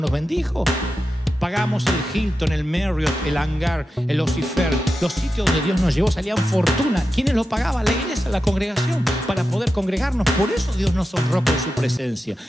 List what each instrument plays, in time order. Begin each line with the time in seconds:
0.07 kick
0.37 fm bass B1
0.67 kick, snare, clap
0.82 fm bass B1
0.97 fm bass B1
1.27 kick
1.57 fm bass B2, clap
1.87 kick, snare, clap
2.17 fm bass B1
2.47 kick
2.77 fm bass B1
3.07 kick, snare, clap
3.22 fm bass B1
3.37 fm bass B1
3.67 kick
3.97 fm bass B2
4.27 kick, snare
4.42 snare
4.57 fm bass B1, snare
4.72 snare
4.87 kick, closed hi-hat, crash, shaker
5.02 shaker
5.17 fm bass A1, open hi-hat, shaker
5.32 shaker
5.47 kick, snare, clap, closed hi-hat, shaker
5.62 shaker
5.77 fm bass A1, open hi-hat, shaker
5.92 shaker
6.07 kick, closed hi-hat, shaker
6.22 shaker
6.37 fm bass A2, clap, open hi-hat, shaker
6.52 shaker
6.67 kick, snare, clap, closed hi-hat, shaker
6.82 shaker
6.97 fm bass B1, open hi-hat, shaker
7.12 shaker
7.27 kick, closed hi-hat, shaker
7.42 shaker
7.57 fm bass B1, open hi-hat, shaker
7.72 shaker
7.87 kick, snare, clap, closed hi-hat, shaker
8.02 shaker
8.17 fm bass B1, open hi-hat, shaker
8.32 shaker
8.47 kick, closed hi-hat, shaker
8.62 shaker
8.77 fm bass B2, clap, open hi-hat, shaker
8.92 shaker
9.07 kick, snare, clap, closed hi-hat, shaker
9.22 shaker
9.37 fm bass B2, open hi-hat, shaker
9.52 shaker
9.67 kick, closed hi-hat, shaker
9.82 shaker
9.97 fm bass B1, open hi-hat, shaker
10.12 shaker
10.27 kick, snare, clap, closed hi-hat, shaker
10.42 shaker
10.57 fm bass B1, open hi-hat, shaker
10.72 shaker
10.87 kick, closed hi-hat, shaker
11.02 shaker
11.17 fm bass B2, clap, open hi-hat, shaker
11.32 shaker
11.47 kick, snare, clap, closed hi-hat, shaker
11.62 shaker
11.77 fm bass B2, open hi-hat, shaker
11.92 shaker